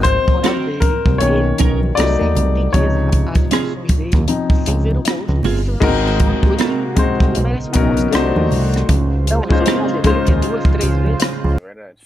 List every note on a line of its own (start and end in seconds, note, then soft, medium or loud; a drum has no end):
0.00 0.18 G#1 loud
0.00 1.16 F#3 soft
0.00 1.17 A#3 soft
0.00 1.17 C4 medium
0.00 0.83 C5 loud
0.04 kick medium
0.04 closed hi-hat medium
0.28 0.35 C2 soft
0.28 kick medium
0.43 0.67 C4 medium
0.43 0.67 F#4 medium
0.43 0.67 A#4 medium
0.43 cross-stick medium
0.43 closed hi-hat medium
0.43 muted conga soft
0.80 0.92 C2 soft
0.80 1.17 A#4 medium
0.80 kick medium
0.80 closed hi-hat medium
0.80 muted conga soft
0.80 high conga medium
1.06 1.19 C2 medium
1.06 kick medium
1.18 1.53 B1 loud
1.18 1.93 D#3 soft
1.18 1.94 A#3 soft
1.18 1.94 C#4 medium
1.18 1.92 C#5 medium
1.18 muted clean electric guitar stroke soft
1.18 closed hi-hat medium
1.58 1.92 B1 medium
1.58 1.80 C#4 medium
1.58 1.80 D#4 medium
1.58 1.80 A#4 medium
1.58 kick medium
1.58 closed hi-hat medium
1.58 muted conga soft
1.83 high conga medium
1.95 2.17 C2 loud
1.95 2.51 F#3 medium
1.95 2.51 A3 soft
1.95 2.51 D#4 medium
1.95 2.75 D5 medium
1.95 closed hi-hat medium
1.95 muted conga soft
2.00 cross-stick loud
2.21 2.34 D#2 medium
2.21 high conga medium
2.35 2.68 C2 medium
2.35 closed hi-hat soft
2.35 low conga medium
2.73 3.26 C#2 loud
2.73 3.86 C3 soft
2.73 3.86 F3 soft
2.73 3.86 D#4 medium
2.73 4.23 C#5 medium
2.73 kick loud
2.73 closed hi-hat medium
2.73 muted conga soft
2.73 low conga medium
3.12 kick medium
3.12 closed hi-hat medium
3.12 muted conga soft
3.35 3.42 D#2 soft
3.35 kick medium
3.35 closed hi-hat soft
3.51 3.72 C4 medium
3.51 3.73 F4 medium
3.51 3.73 G#4 medium
3.51 cross-stick loud
3.51 closed hi-hat medium
3.51 high conga soft
3.89 3.99 D#2 soft
3.89 kick medium
3.89 closed hi-hat medium
3.89 high conga medium
4.12 4.26 D#2 medium
4.12 kick loud
4.12 cross-stick soft
4.12 closed hi-hat soft
4.28 4.62 F3 soft
4.28 4.63 C4 soft
4.28 4.63 D#4 soft
4.28 closed hi-hat medium
4.28 muted conga soft
4.50 4.57 C#2 soft
4.50 kick medium
4.66 4.99 C#2 medium
4.66 closed hi-hat medium
4.91 high conga medium
5.05 cross-stick loud
5.05 closed hi-hat medium
5.05 muted conga soft
5.28 5.41 C#2 medium
5.28 high conga medium
5.43 5.76 G1 medium
5.43 5.60 C4 medium
5.43 5.60 F4 medium
5.43 5.61 G#4 medium
5.43 open hi-hat soft
5.43 muted conga soft
5.43 low conga medium
5.80 6.33 G#1 loud
5.80 7.34 C3 medium
5.80 6.70 G#3 medium
5.80 7.34 G#3 medium
5.80 5.89 A#3 medium
5.80 7.34 A#3 medium
5.80 6.70 D#4 medium
5.80 7.34 F#4 medium
5.80 6.71 F#4 medium
5.80 6.71 A#4 loud
5.80 kick medium
5.80 crash medium
5.80 low conga medium
5.87 6.73 C4 medium
6.06 cross-stick soft
6.20 kick medium
6.20 closed hi-hat medium
6.43 6.50 C2 soft
6.43 kick medium
6.59 6.82 C4 medium
6.59 6.83 F#4 medium
6.59 6.83 A#4 medium
6.59 cross-stick loud
6.59 closed hi-hat medium
6.95 7.07 C2 soft
6.95 7.35 G#3 medium
6.95 7.35 C4 medium
6.95 7.36 D#4 medium
6.95 7.36 F#4 medium
6.95 7.36 C5 medium
6.95 kick medium
6.95 closed hi-hat medium
6.95 muted conga soft
6.95 high conga medium
7.20 7.34 C2 medium
7.20 kick medium
7.20 cross-stick soft
7.35 7.55 B1 medium
7.35 8.12 C#3 medium
7.35 8.12 B3 medium
7.35 8.12 D#4 medium
7.35 8.12 A#4 medium
7.35 closed hi-hat medium
7.60 7.66 B1 soft
7.73 8.07 B1 medium
7.73 8.12 B3 medium
7.73 8.12 C#4 medium
7.73 8.11 D#4 medium
7.73 8.12 F#4 medium
7.73 8.14 A#4 medium
7.73 kick medium
7.73 closed hi-hat medium
7.97 closed hi-hat soft
7.97 high conga medium
8.11 8.32 C2 loud
8.11 8.89 D#3 medium
8.11 8.76 A3 medium
8.11 8.89 A3 medium
8.11 8.76 D4 medium
8.11 8.77 D#4 medium
8.11 8.89 F#4 medium
8.11 8.77 F#4 medium
8.11 11.58 C5 medium
8.11 8.78 C5 medium
8.11 closed hi-hat medium
8.15 cross-stick loud
8.36 8.49 D#2 medium
8.36 high conga medium
8.51 8.83 C2 medium
8.51 open hi-hat soft
8.51 muted conga soft
8.51 low conga medium
8.74 cross-stick soft
8.74 closed hi-hat soft
8.89 9.41 C#2 loud
8.89 11.58 C#3 medium
8.89 11.58 G#3 medium
8.89 11.58 F4 medium
8.89 kick loud
8.89 closed hi-hat medium
8.89 muted conga soft
8.89 low conga medium
9.27 closed hi-hat medium
9.27 muted conga soft
9.49 9.57 D#2 soft
9.49 9.92 G#3 medium
9.49 9.93 C#4 medium
9.49 9.93 D#4 medium
9.49 9.93 F4 medium
9.49 9.94 C5 medium
9.49 kick medium
9.66 9.90 C4 medium
9.66 9.90 F4 medium
9.66 9.91 G#4 medium
9.66 cross-stick medium
9.66 closed hi-hat medium
10.03 10.14 D#2 soft
10.03 11.20 G#3 medium
10.03 11.20 C#4 medium
10.03 11.21 D#4 medium
10.03 11.21 F4 medium
10.03 11.22 C5 loud
10.03 kick medium
10.03 closed hi-hat medium
10.03 muted conga soft
10.03 high conga medium
10.27 10.41 D#2 medium
10.27 kick medium
10.27 closed hi-hat soft
10.42 closed hi-hat medium
10.65 10.72 C#2 soft
10.65 kick medium
10.81 11.14 C#2 medium
10.81 closed hi-hat medium
10.81 muted conga soft
11.06 high conga medium
11.20 cross-stick loud
11.20 closed hi-hat medium
11.20 muted conga soft
11.44 11.57 C#2 loud
11.44 high conga medium